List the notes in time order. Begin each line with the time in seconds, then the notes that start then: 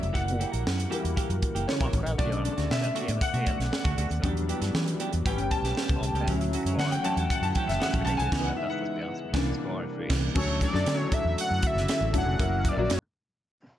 Already playing: C#3 E3 F#3 A3 E4 F#4 C#5 D5 E5
0.01 F1, muted clean electric guitar stroke, closed hi-hat
0.13 F#1 A#3 E4 F#4 G4 A#4 F#5, kick, closed hi-hat
0.26 muted clean electric guitar stroke, closed hi-hat
0.39 A#3 E4 G4, closed hi-hat
0.52 A#1 A#3 E4 A#4, closed hi-hat
0.65 F#2, muted clean electric guitar stroke, snare
0.78 muted clean electric guitar stroke, closed hi-hat
0.90 E3 G3 A#3 E4 G4, closed hi-hat
1.04 E2, muted clean electric guitar stroke, closed hi-hat
1.16 A#3 E4 G4, kick, closed hi-hat
1.29 F#2, muted clean electric guitar stroke, closed hi-hat
1.42 muted clean electric guitar stroke, kick, closed hi-hat
1.55 F#1 A#3 E4 G4, closed hi-hat
1.68 C#5, muted clean electric guitar stroke, snare
1.80 A#1 A#3 E4 A#4, kick, closed hi-hat
1.93 A1, muted clean electric guitar stroke, kick, closed hi-hat
2.06 A#1, muted clean electric guitar stroke, closed hi-hat
2.18 B1 C#3 D3 A3 B3 D4 F#4 D5, kick, closed hi-hat
2.32 muted clean electric guitar stroke, closed hi-hat
2.44 A3 D4 A4, closed hi-hat
2.57 D2 A3 D4 F#4, snare, closed hi-hat
2.70 B2 E5, muted clean electric guitar stroke, snare
2.83 muted clean electric guitar stroke, closed hi-hat
2.95 A3 D4 F#4, closed hi-hat
3.08 A2, muted clean electric guitar stroke, closed hi-hat
3.21 F#5, muted clean electric guitar stroke, kick, closed hi-hat
3.34 B2 A3 D4 F#4, closed hi-hat
3.46 A3 D4 F#4, kick, closed hi-hat
3.59 B1, muted clean electric guitar stroke, snare, closed hi-hat
3.71 muted clean electric guitar stroke, snare
3.84 D2 A3 D4 F#4, kick, closed hi-hat
3.97 D2 A3 D4 F#4, closed hi-hat
4.10 D#2, muted clean electric guitar stroke, closed hi-hat
4.22 E2 E3 F#3 G3 B3 D4 E4 F#4 G4, kick, closed hi-hat
4.35 muted clean electric guitar stroke, closed hi-hat
4.48 B3 D4 G4, closed hi-hat
4.61 G2 B3 D4 A4, snare, closed hi-hat
4.74 E3, muted clean electric guitar stroke, snare
4.86 muted clean electric guitar stroke, closed hi-hat
5.00 B3 D4 G4, closed hi-hat
5.13 E2, muted clean electric guitar stroke, closed hi-hat
5.25 A1 G3 A3 B3 C#4 G4 G5, kick, closed hi-hat
5.38 G1, muted clean electric guitar stroke, closed hi-hat
5.51 A5, muted clean electric guitar stroke, kick, closed hi-hat
5.62 B1 B3 C#4 G4, snare, closed hi-hat
5.77 B3 C#4 G4, snare
5.89 C#2, muted clean electric guitar stroke, kick, closed hi-hat
6.01 C2, muted clean electric guitar stroke, closed hi-hat
6.14 C#2 B3 C#4 G4, closed hi-hat
6.27 D2 D3 E3 F#3 A3 C#4 E4 F#4, kick, closed hi-hat
6.41 muted clean electric guitar stroke, closed hi-hat
6.53 F#3 C#4 F#4, closed hi-hat
6.65 F#2 F#3 C#4 E4, closed hi-hat
6.78 D3 F#5, snare
6.91 G5, muted clean electric guitar stroke, closed hi-hat
7.04 F#3 C#4 E4 A5, closed hi-hat
7.16 E2 G5, muted clean electric guitar stroke, closed hi-hat
7.30 F#5, muted clean electric guitar stroke, kick, closed hi-hat
7.42 F#2 F#3 C#4 E4 A5, closed hi-hat
7.55 F#3 C#4 E4 G5, kick, closed hi-hat
7.67 F#1 E5, muted clean electric guitar stroke, snare, closed hi-hat
7.80 F#5, snare
7.94 A1 F#3 C#4 E4, kick, closed hi-hat
8.05 B1 F#3 C#4 E4 A5, closed hi-hat
8.17 C2 G#5, muted clean electric guitar stroke, closed hi-hat
8.31 C#2 C#3 E3 G#3 B3 D#4, kick, snare, crash
8.43 F#5
8.57 E5
8.70 F#5
9.33 C2 C3 E3 G3 A#3 D4, kick, snare
10.09 C2 E3 A#3 E4, kick, snare, crash
10.35 D2 D3 F#3 A3 C#4 D4 E4 F#4 A4 C#5, kick, crash
10.61 D5, kick, closed hi-hat
10.73 F#2 F#3 A3 D4 A4, snare
10.86 D3, snare, closed hi-hat
10.97 C#5
11.12 E5, kick, closed hi-hat
11.25 E2
11.38 F#5, closed hi-hat
11.51 F#2
11.62 kick, closed hi-hat
11.67 E5
11.75 F#1, snare
11.88 snare, closed hi-hat
12.01 A1
12.13 E1 F#3 A3 C#4 D4 E4, kick, closed hi-hat
12.18 F#5
12.26 F1
12.39 F#1 F#3 A#3 C#4 E4 A#4, kick, closed hi-hat
12.65 D5, kick, closed hi-hat
12.77 A#1 F#3 A#3 C#4 E4 F#4
12.90 F#2 C#5, snare, closed hi-hat